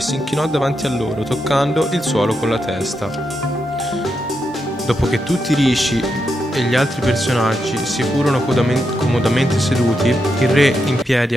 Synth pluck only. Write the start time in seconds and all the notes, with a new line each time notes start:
0.20 G4
0.33 G4
0.58 G4
0.70 G4
0.95 G4
1.07 G4
1.32 G4
1.44 G4
1.69 G4
1.82 G4
2.06 G4
2.19 G4
2.44 G4
2.56 G4
2.81 G4
2.93 G4
3.18 G4
3.43 F4
3.55 G4
3.80 G5
3.92 F4
4.05 G4
4.30 G4
4.42 G4
4.67 G4
4.79 G4
5.04 G4
5.29 G4
5.41 G4
5.66 G4
5.78 G4
6.03 G4
6.28 G4
6.40 G4
6.65 G4
6.77 G4
7.02 G4
7.27 G4
7.40 G4
7.64 G4
7.77 G4
8.01 G4
8.26 G4
8.39 G4
8.51 G4
8.76 G4
8.88 G4
9.01 G4
9.26 G4
9.38 G4
9.50 G4
9.75 G4
9.87 G4
10.00 G4
10.25 G4
10.49 G4
10.74 G4
10.99 G4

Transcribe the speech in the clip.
si inchinò davanti a loro, toccando il suolo con la testa. Dopo che tutti i rishi e gli altri personaggi si furono comodamente seduti, il re in piedi